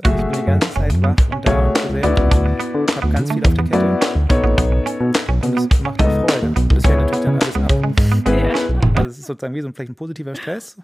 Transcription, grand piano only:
\new Staff \with { instrumentName = "Grand piano" } { \time 4/4 \key fis \minor \tempo 4 = 106 <a fis' gis' e''>4 r4. <a fis' gis' cis''>8 r8 <b e' fis' d''>8~ | <b e' fis' d''>4 r4. <b e' fis' d''>8 r8 <b dis' a' cis''>8~ | <b dis' a' cis''>4 r4. <b dis' a' dis''>8 r4 | <b e' gis' cis''>4 r4. <b e' gis' b'>8 r4 | }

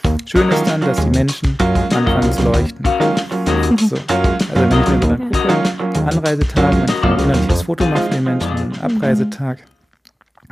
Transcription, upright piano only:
\new Staff \with { instrumentName = "Upright piano" } { \time 4/4 \key ees \dorian \tempo 4 = 97 r8. <ges bes des' f'>16 r16 <ges bes des' f'>16 r16 <des' f'>16 r8 <ges bes des' f'>8 r16 <ges bes des' f'>8. | r8. <ges bes des' f'>16 r16 <ges bes des' f'>16 r16 <des' f'>16 r8 <ges bes des' f'>8 r16 <ges bes des' f'>8. | r8. <ges bes des' f'>16 r16 <ges bes des' f'>16 r16 <des' f'>16 r8 <ges bes des' f'>8 r16 <ges bes des' f'>8. | r8. <aes c' ees' f'>16 r16 <aes c' ees' f'>16 r16 <ees' f'>16 r8 <aes c' ees' f'>8 r16 <aes c' ees' f'>8. | }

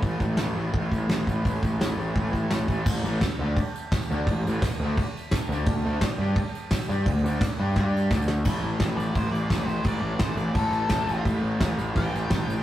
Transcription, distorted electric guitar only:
\new Staff \with { instrumentName = "Distorted electric guitar" } { \clef bass \time 4/4 \key d \dorian \tempo 4 = 171 <a, e a>8 <e a>8 <a, e a>8 <e a>8 <a, e a>8 <e a>4 <e a>8 | <a, e a>8 <e a>8 <a, e a>8 <e a>8 <a, e a>8 <e a>4 <e a>8 | <a, e>8 <a, e a>8 r8 <d a d'>8 r4. <d a d'>8 | <a, e>8 <a, e a>8 r8 <d a d'>8 r4. <d a d'>8 |
<d a>8 <d a d'>8 r8 <g d' g'>8 r4. <g d' g'>8 | <d a>8 <d a d'>8 r8 <g d' g'>8 <g d' g'>4 <d a d'>4 | <a, e a>4 <a, e a>4 <a, e a>8 <e a>8 <a, e a>8 <e a>8 | <a, e a>4 <a, e a>4 <a, e a>8 <e a>8 <a, e a>8 <e a>8 |
<a, e a>4 <a, e a>4 <a, e a>8 <e a>8 <a, e a>8 <e a>8 | }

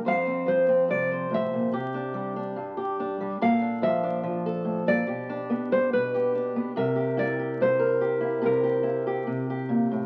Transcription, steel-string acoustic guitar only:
\new Staff \with { instrumentName = "Steel-string acoustic guitar" } { \time 4/4 \key c \mixolydian \tempo 4 = 72 << { c''16 c'8 c'8 c''8. g'16 d'8 d'8 g'16 d'8 | a'16 d'8 d'8 a'8. g'16 d'8 d'8 g'16 d'8 | bes'16 g'8 g'8 bes'16 g'8 g'16 g'8 g'8 g'8. | } \\ { f,8 f8 c8 a,16 bes,16 c8 g8 g,8. g16 | bes,8 f8 f8 a,16 bes,16 b,8 b8 b,8. b16 | c8 e'8 c8. e'16 c8 e'8 c8 bes,16 a,16 | } >> }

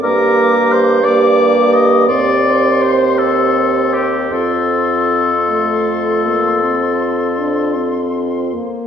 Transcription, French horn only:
\new Staff \with { instrumentName = "French horn" } { \time 12/8 \key f \mixolydian \tempo 4. = 54 bes4. bes4. c'2. | c'4. a4 bes8 c'4 d'8 c'4 bes8 | }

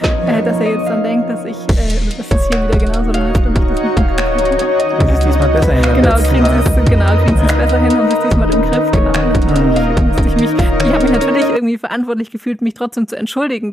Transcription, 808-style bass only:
\new Staff \with { instrumentName = "808-style bass" } { \clef bass \time 4/4 \key ees \minor \tempo 4 = 145 r1 | ees,,4 r8 ees,,4 ees,,4. | ees,,8 des,,8 r8 ees,,8. des,,8. r4 | des,4. des,4 des,4. |
des,8 f,4 des,4 ees,8 r4 | ees,,4 r8 ees,,4 ees,,4. | ees,,8 des,,8 r8 ees,,8. des,,8. r4 | }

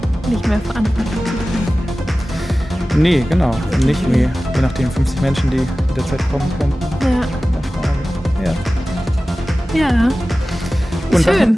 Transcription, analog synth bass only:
\new Staff \with { instrumentName = "Analog synth bass" } { \clef bass \time 4/4 \tempo 4 = 146 r16 f,,16 f,,16 ges,,16 r16 f,,16 f,,16 f,,16 r16 f,,16 f,,16 f,,16 r16 ges,,16 f,,16 f,,16 | r16 f,,16 f,,16 ges,,16 r16 f,,16 f,,16 f,,16 r16 f,,16 f,16 f,,16 r16 f,,16 f,,16 f,,16 | r16 f,,16 f,,16 ges,,16 r16 f,,16 f,,16 f,,16 r16 f,,16 f,16 f,,16 r16 f,,16 f,,16 f,,16 | r16 f,,16 f,,16 ges,,16 r16 f,,16 f,,16 f,,16 r16 f,,16 f,16 f,,16 r16 f,,16 f,,16 f,,16 |
r16 f,,16 f,,16 ges,,16 r16 f,,16 f,,16 f,,16 r16 f,,16 ges,,16 f,,16 r16 f,,16 f,,16 f,,16 | r16 f,,16 f,,16 ges,,16 r16 f,,16 f,,16 f,,16 r16 f,,16 f,16 f,,16 r16 f,,16 f,,16 f,,16 | r16 f,,16 f,,16 ges,,16 r16 f,,16 f,,16 f,,16 r16 f,,16 f,16 f,,16 r16 f,,16 f,,16 f,,16 | }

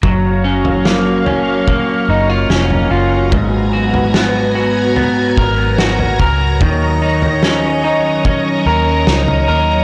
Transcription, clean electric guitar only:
\new Staff \with { instrumentName = "Clean electric guitar" } { \time 4/4 \key fis \major \tempo 4 = 73 fis8 cis'8 ais8 cis'8 ais8 dis'16 eis'16 cis'8 eis'8 | gis,8 fis'8 b8 fis'8 b8 ais'8 fis'8 ais'8 | dis8 dis'8 cis'8 dis'8 cis'8 ais'8 dis'8 ais'8 | }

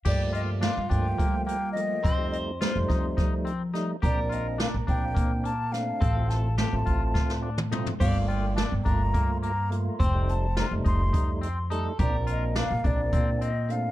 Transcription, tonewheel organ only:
\new Staff \with { instrumentName = "Tonewheel organ" } { \time 7/8 \key f \mixolydian \tempo 4 = 106 <f a bes>4~ <f a bes>16 r16 <f a bes>4~ <f a bes>16 r16 <f a bes>8 | r16 <g a ees'>8 r16 <g a ees'>16 <g a ees'>4~ <g a ees'>16 r8 <g a ees'>8 | <bes c' d'>4~ <bes c' d'>16 r16 <bes c' d'>4~ <bes c' d'>16 r16 <a c' d'>8 | r16 <a c' f'>8 r16 <a c' f'>16 <a c' f'>4~ <a c' f'>16 r8 <a c' f'>8 |
<a bes f'>4~ <a bes f'>16 r16 <a bes f'>4~ <a bes f'>16 r16 <a bes f'>8 | r16 <g a ees'>8 r16 <g a ees'>16 <g a ees'>4~ <g a ees'>16 r8 <g a ees'>8 | <bes c' d'>4~ <bes c' d'>16 r16 <bes c' d'>4~ <bes c' d'>16 r16 <a c' d'>8 | }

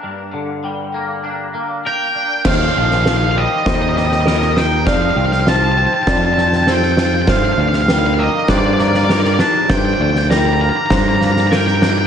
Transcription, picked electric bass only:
\new Staff \with { instrumentName = "Picked electric bass" } { \clef bass \time 4/4 \key g \minor \tempo 4 = 99 r1 | ees,8 bes,,4. ees,2 | f,8 c,4. f,2 | g,8 d,4. g,2 |
g,8 d,4. g,2 | }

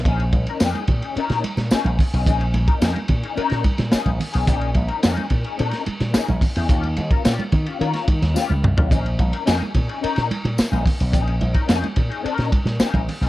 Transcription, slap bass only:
\new Staff \with { instrumentName = "Slap bass" } { \clef bass \time 4/4 \key bes \dorian \tempo 4 = 108 bes,,8 bes,,16 r16 f,16 r16 bes,16 r8 bes,16 r16 bes,16 r16 bes,,16 r16 ces,16 | bes,,8 bes,,16 r16 f,16 r16 bes,16 r8 bes,16 r16 bes,16 r16 bes,,16 r16 ces,16 | bes,,8 bes,,16 r16 f,16 r16 bes,16 r16 bes,16 r8 bes,16 r16 bes,,16 r16 e,16 | ees,8 ees,16 r16 bes,16 r16 ees16 r16 ees16 r16 ees16 ees,16 r16 des,16 c,16 ces,16 |
bes,,8 bes,,16 r16 f,16 r16 bes,16 r8 bes,16 r16 bes,16 r16 bes,,16 r16 ces,16 | bes,,8 bes,,16 r16 f,16 r16 bes,16 r8 bes,16 r16 bes,16 r16 bes,,16 r16 ces,16 | }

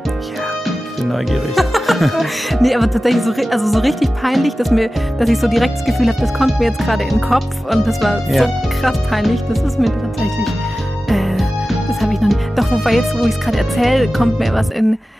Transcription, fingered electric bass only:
\new Staff \with { instrumentName = "Fingered electric bass" } { \clef bass \time 4/4 \key aes \mixolydian \tempo 4 = 98 r1 | r1 | des,8 des,8 des,8 c,8 des,8 des,8 des,8 ges,,8~ | ges,,8 ges,,8 ges,,8 ges,,8 ges,,8 ges,,8 ges,,8 ges,,8 |
aes,,8 aes,,8 aes,,8 ges,,8 aes,,8 aes,,8 aes,,8 aes,,8 | aes,,8 aes,,8 aes,,8 ges,,8 aes,,8 aes,,8 aes,,8 aes,,8 | }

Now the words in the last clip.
Ja, ich bin neugierig. nee, aber tatsächlich so, also so richtig peinlich, dass mir, dass ich so direkt das Gefühl habe, das kommt mir jetzt gerade in den Kopf und das war ja. so krass peinlich. Das ist mir tatsächlich äh, das habe ich noch nicht. Doch, wobei jetzt, wo ich es gerade erzähle, kommt mir was in,